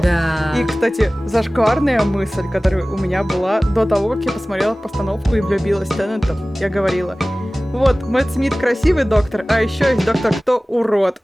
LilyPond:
<<
  \new Staff \with { instrumentName = "Synth bell" } { \time 4/4 \key cis \minor \tempo 4 = 92 r16 cis'''16 r16 b''8 r16 e'''16 r8. cis'''16 r16 b''16 r16 b''16 r16 | r16 cis'''16 r16 b''8 r16 e'''16 r8. cis'''16 r16 b''16 r16 b''16 r16 | r16 cis'''16 r16 b''8 r16 dis'''16 r8. cis'''16 r16 b''16 r16 b''16 r16 | r16 cis'''16 r16 b''8 r16 dis'''16 r8. cis'''16 r16 b''16 r16 a''16 r16 | }
  \new Staff \with { instrumentName = "Nylon-string guitar" } { \time 4/4 \key cis \minor <cis b e' gis'>8 <cis b e' gis'>16 <b e' gis'>16 <cis b e' gis'>16 <b e' gis'>16 <cis b e' gis'>16 <b e' gis'>8 <b e' gis'>16 <cis b e' gis'>8 <cis b e' gis'>8 <cis b e' gis'>8 | <cis b e' gis'>8 <cis b e' gis'>16 <b e' gis'>16 <cis b e' gis'>16 <b e' gis'>16 <cis b e' gis'>16 <b e' gis'>8 <b e' gis'>16 <cis b e' gis'>8 <cis b e' gis'>8 <cis b e' gis'>8 | <dis a cis' fis'>8 <dis a cis' fis'>16 <a cis' fis'>16 <dis a cis' fis'>16 <a cis' fis'>16 <dis a cis' fis'>16 <a cis' fis'>8 <a cis' fis'>16 <dis a cis' fis'>8 <dis a cis' fis'>16 <a cis' fis'>16 <dis a cis' fis'>8 | <dis a cis' fis'>8 <dis a cis' fis'>16 <a cis' fis'>16 <dis a cis' fis'>16 <a cis' fis'>16 <dis a cis' fis'>16 <a cis' fis'>8 <a cis' fis'>16 <dis a cis' fis'>8 <dis a cis' fis'>8 <dis a cis' fis'>8 | }
  \new Staff \with { instrumentName = "Picked electric bass" } { \clef bass \time 4/4 \key cis \minor cis,8 cis,8. r16 cis,8 dis,8 cis,8 cis,8 b,,8 | cis,8 cis,8. r16 cis,2 cis,8 | dis,8 dis,8. r16 dis,4. fis,8 cis,8 | dis,8 dis,8. r16 dis,8. r16 dis,4 b,,8 | }
  \new DrumStaff \with { instrumentName = "Drums" } \drummode { \time 4/4 <hh bd>8 hh8 <hh ss>8 <hh bd ss>8 hh8 <hh ss>8 <hh ss>8 hh8 | <hh bd>8 hh8 <hh ss>8 <hh bd>8 hh8 <hh ss>8 <hh ss>8 hh8 | <hh bd>8 hh8 <hh ss>8 <hh bd ss>8 hh8 <hh ss>8 <hh ss>8 hh8 | <hh bd>8 hh8 <hh ss>8 <hh bd>8 <hh bd>8 <hh ss>8 sn16 sn16 sn16 sn16 | }
>>